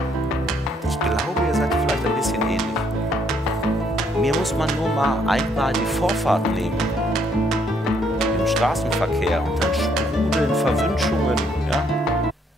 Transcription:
Already playing: C2 C3 E3 G3 C4 E4 G4 D5
0.13 C3 E3 G3 C4 E4
0.31 C2, clap
0.48 C2 G4, muted nylon-string guitar stroke, clap
0.67 clap
0.83 D2 D3 A3 D4 F4
1.01 D2 A3 D4 F4
1.18 muted nylon-string guitar stroke, clap
1.35 D2 A3 D4 F4 A#4, clap
1.53 D3 A3 D4 F4 A4
1.70 D2 A3 D4 F4 G4, clap
1.88 A#1 C#3 G4, muted nylon-string guitar stroke, clap
2.00 A#4
2.06 A#2 A3 D4 F4 A4
2.23 A1 A2 E3 A3 C#4 E4
2.41 A1 A3 C#4 E4, clap
2.58 muted nylon-string guitar stroke, clap
2.76 A1 A3 C#4 E4, clap
2.93 E3 A3 C#4 E4
3.10 A1 A3 C#4 E4, clap
3.29 C#2 A4, clap
3.46 A1 A3 C#4 E4, clap
3.63 A1 A2 E3 A3 C#4 E4
3.80 A3 C#4 E4
3.90 A1
3.98 E3 F4, muted nylon-string guitar stroke, clap
4.07 A1
4.14 A3 C#4 E4 G#4
4.33 E3 A3 C#4 E4 A4, clap
4.49 A1 E3 A3 C#4 E4
4.67 E4, muted nylon-string guitar stroke, clap
4.85 A2 A3 C#4 E4 A4
5.03 A1 A2 E3 A3 C#4 E4 G4
5.21 A3 C#4 E4
5.31 A1
5.38 E3, muted nylon-string guitar stroke, clap
5.48 A1
5.56 A3 C#4 E4 F4
5.74 E3 A3 C#4 E4, clap
5.91 A1 E3 A3 C#4 E4
6.09 A3, muted nylon-string guitar stroke, clap
6.27 A2 A3 C#4 D4 E4
6.44 A1 A2 C#4, muted nylon-string guitar stroke
6.63 D4
6.71 A1 E3 A3 C#4 E4
6.76 E3 A3 C#4 E4
6.80 E3 A3 C#4 E4, clap
6.90 A1
6.97 A3 C#4 E4 F4
7.06 E3 A3 C#4 E4
7.10 E3 A3 C#4 E4
7.15 E3 A3 C#4 E4, clap
7.32 A1 A2 A3 C#4 D4 E4
7.52 E4, muted nylon-string guitar stroke, clap
7.67 A2 G4
7.84 A1 A2 A4, muted nylon-string guitar stroke
8.02 A#4
8.09 E3 A3 C#4 E4
8.13 A1 E3 A3 C#4 E4
8.18 E3 A3 C#4 E4 C#5, clap
8.22 E3 A3 C#4 E4
8.32 A1
8.39 A3 C#4 E4 C#5
8.49 E3 A3 C#4 E4
8.53 E3 A3 C#4 E4, clap
8.58 E3 A3 C#4 E4
8.74 A1 E3 A3 C#4 E4
8.90 A#4, muted nylon-string guitar stroke, clap
9.08 C#2 G#4
9.27 D2 D3 A3 D4 F4 A4, clap
9.46 A#4
9.53 D2
9.62 A3 D4 F4 C#5, clap
9.66 D3 A3 D4 F4
9.71 D2 D3 A3 D4 F4
9.75 D3 A3 D4 F4 D5
9.80 D3 A3 D4 F4
9.96 C#5, muted nylon-string guitar stroke, clap
10.13 D2 A3 D5
10.32 E5, clap
10.49 D3 A3 D4 F4 C#5
10.67 D2 D3 A3 D4 D5
10.71 F4
10.78 E5
10.89 D5
10.94 D2
11.00 A3 D4 F4 C#5, clap
11.05 D3 A3 D4 F4
11.11 D2 D3 A3 D4 F4
11.16 D3 A3 D4 F4 A4
11.20 D3 A3 D4 F4
11.37 G4, muted nylon-string guitar stroke, clap
11.48 A4
11.55 D2 D3
11.61 G4
11.72 F4, clap
11.89 D3 A3 D4 E4 F4
12.06 A#1 A#2 D3 A#3 D4 F4
12.23 E4

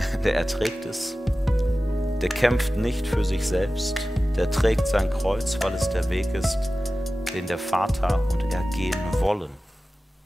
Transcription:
Already playing: F#1 B3 E4 F#4 C#5 E5
0.65 finger snap
1.27 F#1, kick
1.47 G#1 B3 D#4 G#4 B4 D#5, kick
1.68 G#1
2.30 D#5, finger snap
2.51 G#1 B4, kick
3.13 G#1 A#4, kick
3.96 finger snap
4.16 G#1, kick
4.58 G#1, kick
4.78 F#1 A#3 E4 F#4 C#5, kick, closed hi-hat
4.99 F#1, closed hi-hat
5.20 closed hi-hat
5.40 A#1, closed hi-hat
5.61 E5, finger snap, closed hi-hat
5.81 A#1 C#5, kick, closed hi-hat
6.03 closed hi-hat
6.23 closed hi-hat
6.44 F#1 E5, kick, closed hi-hat
6.65 closed hi-hat
6.86 closed hi-hat
7.06 closed hi-hat
7.26 finger snap, closed hi-hat
7.48 closed hi-hat
7.68 closed hi-hat
7.89 F#1, kick, closed hi-hat
8.09 G#1 G#3 B3 D#4 B4 A#5, kick, closed hi-hat
8.30 G#1, closed hi-hat
8.51 closed hi-hat
8.72 closed hi-hat
8.92 D#5, finger snap, closed hi-hat
9.13 G#1 B4, kick, closed hi-hat

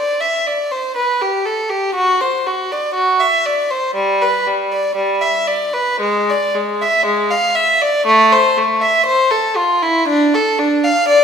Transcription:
Already playing: D5
0.20 E5
0.46 D5
0.71 C5
0.96 B4
1.21 G4
1.45 A4
1.69 G4
1.94 F#4
2.21 C5
2.46 F#4
2.71 D5
2.94 F#4
3.20 E5
3.46 D5
3.70 C5
3.95 G3
4.21 B4
4.47 G3
4.72 D5
4.95 G3
5.20 E5
5.47 D5
5.74 B4
6.00 G#3
6.29 D5
6.55 G#3
6.81 E5
7.05 G#3
7.30 F5
7.55 E5
7.81 D5
8.06 A3
8.32 C5
8.57 A3
8.81 E5
9.06 C5
9.31 A4
9.56 F4
9.82 E4
10.07 D4
10.34 A4
10.59 D4
10.84 F5
11.08 D5

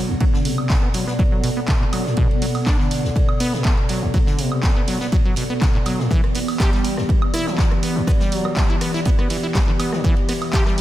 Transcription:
Already playing: B2 F#3 B3 A4 D5
0.09 B1
0.20 F#3, kick, ride
0.33 D3, snare
0.45 C3, open hi-hat, ride
0.58 high woodblock
0.70 D3, kick, snare, clap, ride
0.83 B3
0.94 F#3, open hi-hat, ride
1.07 B3, snare
1.19 F#3, kick, ride
1.32 F#3
1.43 B2, open hi-hat, ride
1.57 B3
1.68 D3, kick, snare, clap, ride
1.81 A2, clap
1.93 F#3, open hi-hat, ride, high woodblock
2.06 A2, snare
2.17 B2, kick, ride
2.31 ride
2.42 F#3, open hi-hat, ride
2.55 open hi-hat, high woodblock
2.66 D4, kick, snare, clap, ride
2.80 D3, snare
2.91 open hi-hat, ride
3.04 B1, snare
3.16 kick, ride
3.29 high woodblock
3.40 B3, open hi-hat, ride
3.53 B2, snare
3.64 kick, snare, clap, ride
3.77 ride
3.89 F#3, open hi-hat, ride
4.02 B1
4.14 F#3, kick, ride
4.26 D3, snare
4.39 C3, open hi-hat, ride
4.52 high woodblock
4.63 D3, kick, snare, clap, ride
4.76 B3
4.87 F#3, open hi-hat, ride
5.01 B3, snare
5.12 F#3, kick, ride
5.25 F#3
5.36 B2, open hi-hat, ride
5.50 B3
5.61 D3, kick, snare, clap, ride
5.75 A2, clap
5.86 F#3, open hi-hat, ride, high woodblock
5.99 A2, snare
6.11 E3 G4 D5, kick, ride
6.24 cross-stick, ride
6.34 B3, open hi-hat, ride
6.48 open hi-hat, high woodblock
6.60 G4, kick, cross-stick, snare, clap, ride
6.73 G3, snare
6.84 open hi-hat, ride
6.97 E2, cross-stick, snare
7.09 kick, ride
7.22 high woodblock
7.34 E4, cross-stick, open hi-hat, ride
7.47 E3, snare
7.58 kick, snare, clap, ride
7.71 cross-stick, ride
7.83 B3, open hi-hat, ride
7.96 E2
8.07 B3, kick, cross-stick, ride
8.20 G3, snare
8.32 F#3, open hi-hat, ride
8.45 cross-stick, high woodblock
8.57 G3, kick, snare, clap, ride
8.70 E4
8.81 B3, cross-stick, open hi-hat, ride
8.94 E4, snare
9.05 B3, kick, ride
9.19 B3, cross-stick
9.30 E3, open hi-hat, ride
9.43 E4
9.55 G3, kick, cross-stick, snare, clap, ride
9.68 D3, clap
9.80 B3, open hi-hat, ride, high woodblock
9.93 D3, cross-stick, snare
10.04 E3 E5, kick, ride
10.17 ride
10.29 B3, cross-stick, open hi-hat, ride
10.42 open hi-hat, high woodblock
10.53 G4, kick, snare, clap, ride
10.66 G3, cross-stick, snare

